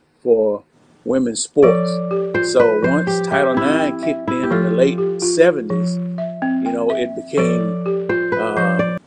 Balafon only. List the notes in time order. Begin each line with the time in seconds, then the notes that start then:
1.63 F3 A4
2.11 G4
2.34 F4
2.83 F3
3.31 E5
3.55 C4
3.79 G5
4.03 E5
4.50 F3 A4
4.98 G4
5.22 F4
5.70 F3
6.18 E5
6.42 C4
6.66 G5
6.90 E5
7.38 F3 A4
7.86 G4
8.10 F4
8.57 F3